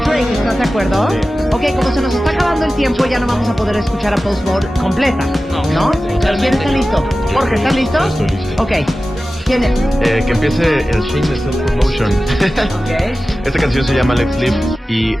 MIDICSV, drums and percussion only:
0, 0, Header, 1, 2, 480
1, 0, Start_track
1, 0, Tempo, 588235
1, 41, Time_signature, 4, 2, 24, 8
1, 12043, End_track
2, 0, Start_track
2, 0, Title_t, "Drums"
2, 43, Note_on_c, 9, 36, 121
2, 43, Note_on_c, 9, 49, 107
2, 124, Note_off_c, 9, 36, 0
2, 124, Note_off_c, 9, 49, 0
2, 171, Note_on_c, 9, 42, 52
2, 253, Note_off_c, 9, 42, 0
2, 281, Note_on_c, 9, 42, 73
2, 363, Note_off_c, 9, 42, 0
2, 410, Note_on_c, 9, 42, 59
2, 492, Note_off_c, 9, 42, 0
2, 526, Note_on_c, 9, 38, 118
2, 530, Note_on_c, 9, 39, 99
2, 608, Note_off_c, 9, 38, 0
2, 611, Note_off_c, 9, 39, 0
2, 650, Note_on_c, 9, 42, 57
2, 731, Note_off_c, 9, 42, 0
2, 763, Note_on_c, 9, 42, 79
2, 844, Note_off_c, 9, 42, 0
2, 893, Note_on_c, 9, 42, 54
2, 975, Note_off_c, 9, 42, 0
2, 1000, Note_on_c, 9, 36, 106
2, 1001, Note_on_c, 9, 42, 73
2, 1082, Note_off_c, 9, 36, 0
2, 1083, Note_off_c, 9, 42, 0
2, 1127, Note_on_c, 9, 42, 50
2, 1209, Note_off_c, 9, 42, 0
2, 1237, Note_on_c, 9, 42, 91
2, 1239, Note_on_c, 9, 36, 99
2, 1318, Note_off_c, 9, 42, 0
2, 1320, Note_off_c, 9, 36, 0
2, 1368, Note_on_c, 9, 42, 66
2, 1450, Note_off_c, 9, 42, 0
2, 1485, Note_on_c, 9, 38, 116
2, 1488, Note_on_c, 9, 39, 91
2, 1566, Note_off_c, 9, 38, 0
2, 1570, Note_off_c, 9, 39, 0
2, 1606, Note_on_c, 9, 42, 57
2, 1688, Note_off_c, 9, 42, 0
2, 1720, Note_on_c, 9, 42, 78
2, 1801, Note_off_c, 9, 42, 0
2, 1845, Note_on_c, 9, 42, 52
2, 1848, Note_on_c, 9, 36, 90
2, 1926, Note_off_c, 9, 42, 0
2, 1929, Note_off_c, 9, 36, 0
2, 1959, Note_on_c, 9, 42, 101
2, 1960, Note_on_c, 9, 36, 120
2, 2040, Note_off_c, 9, 42, 0
2, 2042, Note_off_c, 9, 36, 0
2, 2089, Note_on_c, 9, 42, 50
2, 2171, Note_off_c, 9, 42, 0
2, 2199, Note_on_c, 9, 42, 65
2, 2280, Note_off_c, 9, 42, 0
2, 2328, Note_on_c, 9, 42, 58
2, 2409, Note_off_c, 9, 42, 0
2, 2444, Note_on_c, 9, 38, 122
2, 2447, Note_on_c, 9, 39, 96
2, 2525, Note_off_c, 9, 38, 0
2, 2528, Note_off_c, 9, 39, 0
2, 2565, Note_on_c, 9, 42, 55
2, 2647, Note_off_c, 9, 42, 0
2, 2681, Note_on_c, 9, 42, 86
2, 2762, Note_off_c, 9, 42, 0
2, 2812, Note_on_c, 9, 42, 52
2, 2893, Note_off_c, 9, 42, 0
2, 2920, Note_on_c, 9, 36, 109
2, 2921, Note_on_c, 9, 42, 68
2, 3002, Note_off_c, 9, 36, 0
2, 3002, Note_off_c, 9, 42, 0
2, 3048, Note_on_c, 9, 42, 49
2, 3129, Note_off_c, 9, 42, 0
2, 3156, Note_on_c, 9, 42, 85
2, 3158, Note_on_c, 9, 36, 97
2, 3237, Note_off_c, 9, 42, 0
2, 3240, Note_off_c, 9, 36, 0
2, 3289, Note_on_c, 9, 42, 58
2, 3370, Note_off_c, 9, 42, 0
2, 3404, Note_on_c, 9, 38, 117
2, 3407, Note_on_c, 9, 39, 97
2, 3486, Note_off_c, 9, 38, 0
2, 3489, Note_off_c, 9, 39, 0
2, 3526, Note_on_c, 9, 42, 54
2, 3608, Note_off_c, 9, 42, 0
2, 3640, Note_on_c, 9, 42, 78
2, 3721, Note_off_c, 9, 42, 0
2, 3765, Note_on_c, 9, 42, 55
2, 3768, Note_on_c, 9, 36, 100
2, 3846, Note_off_c, 9, 42, 0
2, 3850, Note_off_c, 9, 36, 0
2, 3881, Note_on_c, 9, 36, 105
2, 3881, Note_on_c, 9, 42, 101
2, 3962, Note_off_c, 9, 42, 0
2, 3963, Note_off_c, 9, 36, 0
2, 4009, Note_on_c, 9, 42, 50
2, 4091, Note_off_c, 9, 42, 0
2, 4120, Note_on_c, 9, 42, 60
2, 4202, Note_off_c, 9, 42, 0
2, 4250, Note_on_c, 9, 42, 61
2, 4331, Note_off_c, 9, 42, 0
2, 4365, Note_on_c, 9, 38, 122
2, 4368, Note_on_c, 9, 39, 101
2, 4446, Note_off_c, 9, 38, 0
2, 4449, Note_off_c, 9, 39, 0
2, 4487, Note_on_c, 9, 42, 50
2, 4569, Note_off_c, 9, 42, 0
2, 4603, Note_on_c, 9, 42, 83
2, 4684, Note_off_c, 9, 42, 0
2, 4734, Note_on_c, 9, 42, 54
2, 4815, Note_off_c, 9, 42, 0
2, 4841, Note_on_c, 9, 36, 107
2, 4843, Note_on_c, 9, 42, 73
2, 4923, Note_off_c, 9, 36, 0
2, 4925, Note_off_c, 9, 42, 0
2, 4970, Note_on_c, 9, 42, 50
2, 5051, Note_off_c, 9, 42, 0
2, 5078, Note_on_c, 9, 42, 85
2, 5080, Note_on_c, 9, 36, 106
2, 5160, Note_off_c, 9, 42, 0
2, 5161, Note_off_c, 9, 36, 0
2, 5211, Note_on_c, 9, 42, 65
2, 5293, Note_off_c, 9, 42, 0
2, 5328, Note_on_c, 9, 38, 114
2, 5331, Note_on_c, 9, 39, 101
2, 5409, Note_off_c, 9, 38, 0
2, 5412, Note_off_c, 9, 39, 0
2, 5449, Note_on_c, 9, 42, 55
2, 5531, Note_off_c, 9, 42, 0
2, 5562, Note_on_c, 9, 42, 83
2, 5644, Note_off_c, 9, 42, 0
2, 5688, Note_on_c, 9, 42, 55
2, 5690, Note_on_c, 9, 36, 91
2, 5769, Note_off_c, 9, 42, 0
2, 5771, Note_off_c, 9, 36, 0
2, 5802, Note_on_c, 9, 42, 102
2, 5803, Note_on_c, 9, 36, 114
2, 5883, Note_off_c, 9, 42, 0
2, 5884, Note_off_c, 9, 36, 0
2, 5931, Note_on_c, 9, 42, 54
2, 6013, Note_off_c, 9, 42, 0
2, 6043, Note_on_c, 9, 42, 66
2, 6124, Note_off_c, 9, 42, 0
2, 6171, Note_on_c, 9, 42, 61
2, 6253, Note_off_c, 9, 42, 0
2, 6286, Note_on_c, 9, 38, 117
2, 6290, Note_on_c, 9, 39, 94
2, 6368, Note_off_c, 9, 38, 0
2, 6371, Note_off_c, 9, 39, 0
2, 6409, Note_on_c, 9, 42, 52
2, 6491, Note_off_c, 9, 42, 0
2, 6523, Note_on_c, 9, 46, 78
2, 6605, Note_off_c, 9, 46, 0
2, 6654, Note_on_c, 9, 42, 57
2, 6736, Note_off_c, 9, 42, 0
2, 6763, Note_on_c, 9, 36, 101
2, 6764, Note_on_c, 9, 42, 73
2, 6844, Note_off_c, 9, 36, 0
2, 6846, Note_off_c, 9, 42, 0
2, 6891, Note_on_c, 9, 42, 43
2, 6972, Note_off_c, 9, 42, 0
2, 7000, Note_on_c, 9, 42, 84
2, 7001, Note_on_c, 9, 36, 104
2, 7081, Note_off_c, 9, 42, 0
2, 7083, Note_off_c, 9, 36, 0
2, 7131, Note_on_c, 9, 42, 64
2, 7212, Note_off_c, 9, 42, 0
2, 7247, Note_on_c, 9, 38, 116
2, 7250, Note_on_c, 9, 39, 102
2, 7328, Note_off_c, 9, 38, 0
2, 7331, Note_off_c, 9, 39, 0
2, 7369, Note_on_c, 9, 42, 59
2, 7450, Note_off_c, 9, 42, 0
2, 7482, Note_on_c, 9, 46, 91
2, 7564, Note_off_c, 9, 46, 0
2, 7607, Note_on_c, 9, 42, 53
2, 7689, Note_off_c, 9, 42, 0
2, 7721, Note_on_c, 9, 42, 106
2, 7723, Note_on_c, 9, 36, 111
2, 7803, Note_off_c, 9, 42, 0
2, 7805, Note_off_c, 9, 36, 0
2, 7850, Note_on_c, 9, 42, 51
2, 7932, Note_off_c, 9, 42, 0
2, 7961, Note_on_c, 9, 42, 68
2, 8042, Note_off_c, 9, 42, 0
2, 8089, Note_on_c, 9, 42, 57
2, 8171, Note_off_c, 9, 42, 0
2, 8205, Note_on_c, 9, 38, 120
2, 8208, Note_on_c, 9, 39, 98
2, 8287, Note_off_c, 9, 38, 0
2, 8290, Note_off_c, 9, 39, 0
2, 8328, Note_on_c, 9, 42, 55
2, 8410, Note_off_c, 9, 42, 0
2, 8442, Note_on_c, 9, 42, 80
2, 8523, Note_off_c, 9, 42, 0
2, 8574, Note_on_c, 9, 42, 54
2, 8655, Note_off_c, 9, 42, 0
2, 8682, Note_on_c, 9, 36, 97
2, 8682, Note_on_c, 9, 42, 71
2, 8764, Note_off_c, 9, 36, 0
2, 8764, Note_off_c, 9, 42, 0
2, 8810, Note_on_c, 9, 42, 45
2, 8891, Note_off_c, 9, 42, 0
2, 8917, Note_on_c, 9, 42, 80
2, 8920, Note_on_c, 9, 36, 101
2, 8999, Note_off_c, 9, 42, 0
2, 9002, Note_off_c, 9, 36, 0
2, 9049, Note_on_c, 9, 42, 65
2, 9130, Note_off_c, 9, 42, 0
2, 9166, Note_on_c, 9, 38, 123
2, 9170, Note_on_c, 9, 39, 93
2, 9248, Note_off_c, 9, 38, 0
2, 9251, Note_off_c, 9, 39, 0
2, 9288, Note_on_c, 9, 42, 49
2, 9370, Note_off_c, 9, 42, 0
2, 9402, Note_on_c, 9, 42, 85
2, 9484, Note_off_c, 9, 42, 0
2, 9526, Note_on_c, 9, 42, 53
2, 9529, Note_on_c, 9, 36, 93
2, 9608, Note_off_c, 9, 42, 0
2, 9611, Note_off_c, 9, 36, 0
2, 9641, Note_on_c, 9, 42, 108
2, 9642, Note_on_c, 9, 36, 119
2, 9722, Note_off_c, 9, 42, 0
2, 9724, Note_off_c, 9, 36, 0
2, 9770, Note_on_c, 9, 42, 56
2, 9852, Note_off_c, 9, 42, 0
2, 9880, Note_on_c, 9, 42, 67
2, 9962, Note_off_c, 9, 42, 0
2, 10009, Note_on_c, 9, 42, 57
2, 10090, Note_off_c, 9, 42, 0
2, 10124, Note_on_c, 9, 38, 119
2, 10128, Note_on_c, 9, 39, 89
2, 10206, Note_off_c, 9, 38, 0
2, 10209, Note_off_c, 9, 39, 0
2, 10248, Note_on_c, 9, 42, 54
2, 10329, Note_off_c, 9, 42, 0
2, 10362, Note_on_c, 9, 42, 76
2, 10444, Note_off_c, 9, 42, 0
2, 10494, Note_on_c, 9, 42, 55
2, 10575, Note_off_c, 9, 42, 0
2, 10602, Note_on_c, 9, 36, 97
2, 10603, Note_on_c, 9, 42, 77
2, 10684, Note_off_c, 9, 36, 0
2, 10685, Note_off_c, 9, 42, 0
2, 10729, Note_on_c, 9, 42, 50
2, 10811, Note_off_c, 9, 42, 0
2, 10840, Note_on_c, 9, 42, 89
2, 10841, Note_on_c, 9, 36, 112
2, 10922, Note_off_c, 9, 36, 0
2, 10922, Note_off_c, 9, 42, 0
2, 10972, Note_on_c, 9, 42, 63
2, 11053, Note_off_c, 9, 42, 0
2, 11088, Note_on_c, 9, 38, 115
2, 11091, Note_on_c, 9, 39, 100
2, 11169, Note_off_c, 9, 38, 0
2, 11173, Note_off_c, 9, 39, 0
2, 11208, Note_on_c, 9, 42, 56
2, 11290, Note_off_c, 9, 42, 0
2, 11322, Note_on_c, 9, 42, 87
2, 11403, Note_off_c, 9, 42, 0
2, 11446, Note_on_c, 9, 42, 52
2, 11449, Note_on_c, 9, 36, 94
2, 11528, Note_off_c, 9, 42, 0
2, 11531, Note_off_c, 9, 36, 0
2, 11560, Note_on_c, 9, 42, 103
2, 11562, Note_on_c, 9, 36, 114
2, 11642, Note_off_c, 9, 42, 0
2, 11644, Note_off_c, 9, 36, 0
2, 11688, Note_on_c, 9, 42, 55
2, 11770, Note_off_c, 9, 42, 0
2, 11800, Note_on_c, 9, 42, 65
2, 11882, Note_off_c, 9, 42, 0
2, 11928, Note_on_c, 9, 42, 53
2, 12010, Note_off_c, 9, 42, 0
2, 12043, End_track
0, 0, End_of_file